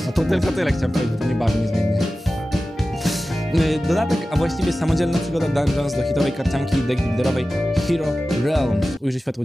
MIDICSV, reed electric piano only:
0, 0, Header, 1, 2, 480
1, 0, Start_track
1, 0, Tempo, 524934
1, 1349, Time_signature, 4, 2, 24, 8
1, 8203, End_track
2, 0, Start_track
2, 0, Title_t, "Reed electric piano"
2, 0, Program_c, 0, 4
2, 0, Note_on_c, 0, 68, 69
2, 0, Note_on_c, 0, 72, 71
2, 0, Note_on_c, 0, 77, 86
2, 92, Note_off_c, 0, 68, 0
2, 92, Note_off_c, 0, 72, 0
2, 92, Note_off_c, 0, 77, 0
2, 161, Note_on_c, 0, 63, 77
2, 163, Note_on_c, 0, 65, 68
2, 167, Note_on_c, 0, 68, 72
2, 170, Note_on_c, 0, 72, 71
2, 173, Note_on_c, 0, 77, 85
2, 334, Note_off_c, 0, 63, 0
2, 335, Note_off_c, 0, 65, 0
2, 336, Note_off_c, 0, 68, 0
2, 338, Note_off_c, 0, 72, 0
2, 339, Note_off_c, 0, 77, 0
2, 392, Note_on_c, 0, 63, 76
2, 398, Note_on_c, 0, 65, 69
2, 402, Note_on_c, 0, 68, 73
2, 403, Note_on_c, 0, 72, 73
2, 406, Note_on_c, 0, 77, 89
2, 569, Note_off_c, 0, 63, 0
2, 572, Note_off_c, 0, 65, 0
2, 574, Note_off_c, 0, 68, 0
2, 574, Note_off_c, 0, 72, 0
2, 576, Note_off_c, 0, 77, 0
2, 641, Note_on_c, 0, 63, 89
2, 643, Note_on_c, 0, 68, 86
2, 646, Note_on_c, 0, 65, 82
2, 646, Note_on_c, 0, 72, 85
2, 651, Note_on_c, 0, 77, 108
2, 813, Note_off_c, 0, 63, 0
2, 814, Note_off_c, 0, 68, 0
2, 816, Note_off_c, 0, 65, 0
2, 816, Note_off_c, 0, 72, 0
2, 819, Note_off_c, 0, 77, 0
2, 872, Note_on_c, 0, 63, 107
2, 875, Note_on_c, 0, 65, 97
2, 875, Note_on_c, 0, 68, 99
2, 879, Note_on_c, 0, 77, 125
2, 881, Note_on_c, 0, 72, 103
2, 1049, Note_off_c, 0, 63, 0
2, 1051, Note_off_c, 0, 65, 0
2, 1051, Note_off_c, 0, 68, 0
2, 1052, Note_off_c, 0, 77, 0
2, 1053, Note_off_c, 0, 72, 0
2, 1107, Note_on_c, 0, 63, 124
2, 1107, Note_on_c, 0, 68, 118
2, 1108, Note_on_c, 0, 65, 108
2, 1108, Note_on_c, 0, 72, 117
2, 1116, Note_on_c, 0, 80, 127
2, 1286, Note_off_c, 0, 63, 0
2, 1287, Note_off_c, 0, 65, 0
2, 1287, Note_off_c, 0, 68, 0
2, 1287, Note_off_c, 0, 72, 0
2, 1291, Note_off_c, 0, 80, 0
2, 1334, Note_on_c, 0, 62, 106
2, 1339, Note_on_c, 0, 65, 94
2, 1341, Note_on_c, 0, 46, 69
2, 1341, Note_on_c, 0, 68, 96
2, 1347, Note_on_c, 0, 70, 92
2, 1347, Note_on_c, 0, 77, 110
2, 1520, Note_off_c, 0, 62, 0
2, 1522, Note_off_c, 0, 65, 0
2, 1523, Note_off_c, 0, 68, 0
2, 1526, Note_off_c, 0, 77, 0
2, 1527, Note_off_c, 0, 70, 0
2, 1579, Note_on_c, 0, 62, 76
2, 1579, Note_on_c, 0, 65, 70
2, 1582, Note_on_c, 0, 68, 72
2, 1585, Note_on_c, 0, 70, 74
2, 1587, Note_on_c, 0, 77, 92
2, 1762, Note_off_c, 0, 62, 0
2, 1762, Note_off_c, 0, 65, 0
2, 1764, Note_off_c, 0, 68, 0
2, 1765, Note_off_c, 0, 70, 0
2, 1766, Note_off_c, 0, 77, 0
2, 1823, Note_on_c, 0, 65, 74
2, 1825, Note_on_c, 0, 62, 77
2, 1828, Note_on_c, 0, 68, 73
2, 1833, Note_on_c, 0, 70, 67
2, 1833, Note_on_c, 0, 77, 85
2, 2004, Note_off_c, 0, 65, 0
2, 2005, Note_off_c, 0, 62, 0
2, 2006, Note_off_c, 0, 68, 0
2, 2009, Note_off_c, 0, 70, 0
2, 2009, Note_off_c, 0, 77, 0
2, 2028, Note_off_c, 0, 46, 0
2, 2068, Note_on_c, 0, 62, 76
2, 2068, Note_on_c, 0, 65, 74
2, 2070, Note_on_c, 0, 68, 75
2, 2072, Note_on_c, 0, 70, 70
2, 2080, Note_on_c, 0, 72, 86
2, 2246, Note_off_c, 0, 62, 0
2, 2247, Note_off_c, 0, 65, 0
2, 2247, Note_off_c, 0, 68, 0
2, 2249, Note_off_c, 0, 70, 0
2, 2252, Note_off_c, 0, 72, 0
2, 2309, Note_on_c, 0, 68, 72
2, 2310, Note_on_c, 0, 65, 75
2, 2311, Note_on_c, 0, 62, 80
2, 2312, Note_on_c, 0, 70, 72
2, 2318, Note_on_c, 0, 74, 88
2, 2487, Note_off_c, 0, 68, 0
2, 2488, Note_off_c, 0, 62, 0
2, 2488, Note_off_c, 0, 65, 0
2, 2488, Note_off_c, 0, 70, 0
2, 2491, Note_off_c, 0, 74, 0
2, 2541, Note_on_c, 0, 65, 69
2, 2543, Note_on_c, 0, 62, 83
2, 2545, Note_on_c, 0, 68, 71
2, 2546, Note_on_c, 0, 70, 69
2, 2546, Note_on_c, 0, 80, 80
2, 2723, Note_off_c, 0, 65, 0
2, 2724, Note_off_c, 0, 62, 0
2, 2725, Note_off_c, 0, 68, 0
2, 2725, Note_off_c, 0, 70, 0
2, 2725, Note_off_c, 0, 80, 0
2, 2783, Note_on_c, 0, 62, 90
2, 2785, Note_on_c, 0, 65, 91
2, 2786, Note_on_c, 0, 70, 85
2, 2787, Note_on_c, 0, 68, 90
2, 2790, Note_on_c, 0, 77, 103
2, 2964, Note_off_c, 0, 62, 0
2, 2965, Note_off_c, 0, 65, 0
2, 2966, Note_off_c, 0, 68, 0
2, 2966, Note_off_c, 0, 70, 0
2, 2967, Note_off_c, 0, 77, 0
2, 3014, Note_on_c, 0, 65, 92
2, 3018, Note_on_c, 0, 62, 94
2, 3018, Note_on_c, 0, 68, 92
2, 3018, Note_on_c, 0, 70, 90
2, 3025, Note_on_c, 0, 79, 113
2, 3199, Note_off_c, 0, 65, 0
2, 3201, Note_off_c, 0, 62, 0
2, 3201, Note_off_c, 0, 68, 0
2, 3201, Note_off_c, 0, 70, 0
2, 3205, Note_off_c, 0, 79, 0
2, 3254, Note_on_c, 0, 62, 96
2, 3254, Note_on_c, 0, 65, 94
2, 3255, Note_on_c, 0, 46, 68
2, 3260, Note_on_c, 0, 68, 89
2, 3263, Note_on_c, 0, 70, 95
2, 3265, Note_on_c, 0, 77, 113
2, 3439, Note_off_c, 0, 62, 0
2, 3439, Note_off_c, 0, 65, 0
2, 3442, Note_off_c, 0, 68, 0
2, 3444, Note_off_c, 0, 70, 0
2, 3445, Note_off_c, 0, 77, 0
2, 3502, Note_on_c, 0, 62, 74
2, 3502, Note_on_c, 0, 65, 67
2, 3503, Note_on_c, 0, 68, 69
2, 3505, Note_on_c, 0, 70, 68
2, 3507, Note_on_c, 0, 77, 83
2, 3683, Note_off_c, 0, 62, 0
2, 3683, Note_off_c, 0, 65, 0
2, 3683, Note_off_c, 0, 68, 0
2, 3684, Note_off_c, 0, 70, 0
2, 3686, Note_off_c, 0, 77, 0
2, 3734, Note_on_c, 0, 62, 76
2, 3739, Note_on_c, 0, 68, 67
2, 3740, Note_on_c, 0, 65, 72
2, 3741, Note_on_c, 0, 77, 80
2, 3743, Note_on_c, 0, 70, 75
2, 3919, Note_off_c, 0, 62, 0
2, 3921, Note_off_c, 0, 68, 0
2, 3922, Note_off_c, 0, 65, 0
2, 3922, Note_off_c, 0, 77, 0
2, 3924, Note_off_c, 0, 70, 0
2, 3944, Note_off_c, 0, 46, 0
2, 3980, Note_on_c, 0, 62, 79
2, 3981, Note_on_c, 0, 65, 69
2, 3985, Note_on_c, 0, 68, 67
2, 3987, Note_on_c, 0, 70, 71
2, 3987, Note_on_c, 0, 77, 84
2, 4162, Note_off_c, 0, 62, 0
2, 4162, Note_off_c, 0, 65, 0
2, 4164, Note_off_c, 0, 68, 0
2, 4166, Note_off_c, 0, 70, 0
2, 4166, Note_off_c, 0, 77, 0
2, 4222, Note_on_c, 0, 62, 79
2, 4224, Note_on_c, 0, 68, 67
2, 4227, Note_on_c, 0, 77, 88
2, 4228, Note_on_c, 0, 65, 70
2, 4228, Note_on_c, 0, 70, 69
2, 4403, Note_off_c, 0, 62, 0
2, 4404, Note_off_c, 0, 68, 0
2, 4405, Note_off_c, 0, 77, 0
2, 4406, Note_off_c, 0, 65, 0
2, 4406, Note_off_c, 0, 70, 0
2, 4463, Note_on_c, 0, 62, 77
2, 4463, Note_on_c, 0, 65, 74
2, 4470, Note_on_c, 0, 68, 71
2, 4471, Note_on_c, 0, 70, 70
2, 4472, Note_on_c, 0, 77, 87
2, 4643, Note_off_c, 0, 62, 0
2, 4643, Note_off_c, 0, 65, 0
2, 4647, Note_off_c, 0, 68, 0
2, 4647, Note_off_c, 0, 70, 0
2, 4648, Note_off_c, 0, 77, 0
2, 4697, Note_on_c, 0, 62, 92
2, 4699, Note_on_c, 0, 68, 91
2, 4704, Note_on_c, 0, 70, 87
2, 4705, Note_on_c, 0, 65, 85
2, 4709, Note_on_c, 0, 74, 104
2, 4880, Note_off_c, 0, 62, 0
2, 4881, Note_off_c, 0, 68, 0
2, 4884, Note_off_c, 0, 65, 0
2, 4884, Note_off_c, 0, 70, 0
2, 4886, Note_off_c, 0, 74, 0
2, 4930, Note_on_c, 0, 62, 117
2, 4933, Note_on_c, 0, 65, 104
2, 4938, Note_on_c, 0, 68, 108
2, 4938, Note_on_c, 0, 70, 109
2, 4942, Note_on_c, 0, 77, 127
2, 5116, Note_off_c, 0, 62, 0
2, 5118, Note_off_c, 0, 65, 0
2, 5121, Note_off_c, 0, 68, 0
2, 5121, Note_off_c, 0, 70, 0
2, 5123, Note_off_c, 0, 77, 0
2, 5175, Note_on_c, 0, 62, 96
2, 5177, Note_on_c, 0, 65, 98
2, 5177, Note_on_c, 0, 70, 92
2, 5179, Note_on_c, 0, 67, 88
2, 5182, Note_on_c, 0, 46, 71
2, 5184, Note_on_c, 0, 77, 113
2, 5359, Note_off_c, 0, 62, 0
2, 5360, Note_off_c, 0, 65, 0
2, 5360, Note_off_c, 0, 70, 0
2, 5361, Note_off_c, 0, 67, 0
2, 5363, Note_off_c, 0, 77, 0
2, 5412, Note_on_c, 0, 62, 79
2, 5416, Note_on_c, 0, 65, 66
2, 5420, Note_on_c, 0, 67, 74
2, 5422, Note_on_c, 0, 70, 68
2, 5426, Note_on_c, 0, 77, 85
2, 5597, Note_off_c, 0, 62, 0
2, 5600, Note_off_c, 0, 65, 0
2, 5602, Note_off_c, 0, 67, 0
2, 5603, Note_off_c, 0, 70, 0
2, 5604, Note_off_c, 0, 77, 0
2, 5661, Note_on_c, 0, 62, 73
2, 5663, Note_on_c, 0, 67, 71
2, 5664, Note_on_c, 0, 65, 70
2, 5666, Note_on_c, 0, 77, 82
2, 5668, Note_on_c, 0, 70, 70
2, 5842, Note_off_c, 0, 62, 0
2, 5843, Note_off_c, 0, 65, 0
2, 5843, Note_off_c, 0, 67, 0
2, 5845, Note_off_c, 0, 77, 0
2, 5846, Note_off_c, 0, 70, 0
2, 5867, Note_off_c, 0, 46, 0
2, 5905, Note_on_c, 0, 62, 73
2, 5905, Note_on_c, 0, 65, 68
2, 5906, Note_on_c, 0, 67, 67
2, 5912, Note_on_c, 0, 70, 69
2, 5915, Note_on_c, 0, 77, 89
2, 6084, Note_off_c, 0, 62, 0
2, 6084, Note_off_c, 0, 65, 0
2, 6085, Note_off_c, 0, 67, 0
2, 6087, Note_off_c, 0, 70, 0
2, 6089, Note_off_c, 0, 77, 0
2, 6128, Note_on_c, 0, 62, 76
2, 6133, Note_on_c, 0, 67, 69
2, 6136, Note_on_c, 0, 65, 74
2, 6139, Note_on_c, 0, 70, 70
2, 6141, Note_on_c, 0, 77, 88
2, 6315, Note_off_c, 0, 62, 0
2, 6318, Note_off_c, 0, 67, 0
2, 6319, Note_off_c, 0, 65, 0
2, 6321, Note_off_c, 0, 70, 0
2, 6322, Note_off_c, 0, 77, 0
2, 6380, Note_on_c, 0, 62, 80
2, 6386, Note_on_c, 0, 65, 69
2, 6386, Note_on_c, 0, 67, 65
2, 6392, Note_on_c, 0, 70, 69
2, 6392, Note_on_c, 0, 77, 82
2, 6561, Note_off_c, 0, 62, 0
2, 6564, Note_off_c, 0, 65, 0
2, 6564, Note_off_c, 0, 67, 0
2, 6567, Note_off_c, 0, 70, 0
2, 6567, Note_off_c, 0, 77, 0
2, 6630, Note_on_c, 0, 65, 86
2, 6633, Note_on_c, 0, 62, 98
2, 6633, Note_on_c, 0, 67, 81
2, 6636, Note_on_c, 0, 70, 86
2, 6641, Note_on_c, 0, 77, 109
2, 6806, Note_off_c, 0, 65, 0
2, 6808, Note_off_c, 0, 62, 0
2, 6808, Note_off_c, 0, 67, 0
2, 6809, Note_off_c, 0, 70, 0
2, 6812, Note_off_c, 0, 77, 0
2, 6859, Note_on_c, 0, 62, 101
2, 6867, Note_on_c, 0, 67, 87
2, 6868, Note_on_c, 0, 65, 87
2, 6869, Note_on_c, 0, 72, 112
2, 6872, Note_on_c, 0, 70, 95
2, 7040, Note_off_c, 0, 62, 0
2, 7044, Note_off_c, 0, 67, 0
2, 7045, Note_off_c, 0, 65, 0
2, 7046, Note_off_c, 0, 72, 0
2, 7047, Note_off_c, 0, 70, 0
2, 7104, Note_on_c, 0, 65, 90
2, 7110, Note_on_c, 0, 62, 99
2, 7110, Note_on_c, 0, 67, 96
2, 7115, Note_on_c, 0, 46, 72
2, 7115, Note_on_c, 0, 70, 95
2, 7117, Note_on_c, 0, 77, 115
2, 7283, Note_off_c, 0, 65, 0
2, 7286, Note_off_c, 0, 62, 0
2, 7286, Note_off_c, 0, 67, 0
2, 7288, Note_off_c, 0, 70, 0
2, 7289, Note_off_c, 0, 77, 0
2, 7339, Note_on_c, 0, 65, 69
2, 7342, Note_on_c, 0, 62, 74
2, 7342, Note_on_c, 0, 67, 74
2, 7347, Note_on_c, 0, 77, 93
2, 7349, Note_on_c, 0, 70, 70
2, 7521, Note_off_c, 0, 65, 0
2, 7522, Note_off_c, 0, 62, 0
2, 7522, Note_off_c, 0, 67, 0
2, 7525, Note_off_c, 0, 77, 0
2, 7526, Note_off_c, 0, 70, 0
2, 7574, Note_on_c, 0, 62, 78
2, 7574, Note_on_c, 0, 65, 69
2, 7578, Note_on_c, 0, 67, 67
2, 7579, Note_on_c, 0, 70, 73
2, 7584, Note_on_c, 0, 79, 87
2, 7758, Note_off_c, 0, 62, 0
2, 7758, Note_off_c, 0, 65, 0
2, 7760, Note_off_c, 0, 67, 0
2, 7760, Note_off_c, 0, 70, 0
2, 7763, Note_off_c, 0, 79, 0
2, 7793, Note_off_c, 0, 46, 0
2, 7818, Note_on_c, 0, 65, 70
2, 7819, Note_on_c, 0, 62, 76
2, 7821, Note_on_c, 0, 67, 72
2, 7825, Note_on_c, 0, 70, 72
2, 7826, Note_on_c, 0, 77, 86
2, 8000, Note_off_c, 0, 65, 0
2, 8001, Note_off_c, 0, 62, 0
2, 8002, Note_off_c, 0, 67, 0
2, 8003, Note_off_c, 0, 70, 0
2, 8004, Note_off_c, 0, 77, 0
2, 8059, Note_on_c, 0, 62, 79
2, 8065, Note_on_c, 0, 65, 72
2, 8070, Note_on_c, 0, 67, 71
2, 8072, Note_on_c, 0, 70, 67
2, 8072, Note_on_c, 0, 77, 88
2, 8203, Note_off_c, 0, 62, 0
2, 8203, Note_off_c, 0, 65, 0
2, 8203, Note_off_c, 0, 67, 0
2, 8203, Note_off_c, 0, 70, 0
2, 8203, Note_off_c, 0, 77, 0
2, 8203, End_track
0, 0, End_of_file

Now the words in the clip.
A To, to, tylko tyle chciałem powiedzieć, bo to mnie bawi niezmiennie. Y, Dodatek, a właściwie samodzielna przygoda Dungeons do hitowej karcianki deckbuilderowej Hero Realms ujrzy światło